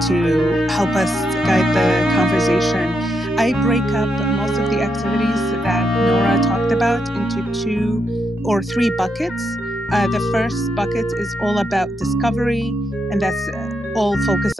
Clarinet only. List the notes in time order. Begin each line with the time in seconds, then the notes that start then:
0.07 C4
0.21 D#4
0.37 F4
0.52 D#4
0.68 C#4
0.82 C4
0.98 A#3
1.13 C#4
1.29 C4
1.44 A#3
1.59 C4
1.74 C#4
1.89 C4
2.04 A#3
4.45 A#3
5.66 A#3
8.69 A#4
8.99 C5
9.30 A#4
9.60 A#4
9.91 G4
10.44 G4
10.53 F4
11.13 A#4
12.92 C#5
13.21 D#5
13.52 C#5
13.84 C#5
14.12 A#4